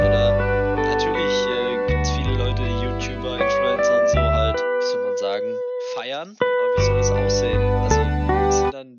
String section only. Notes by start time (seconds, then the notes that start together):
Already playing: G3 D4 F#4 B4
2.26 B3 E4
6.77 G3 D4 B4 F#5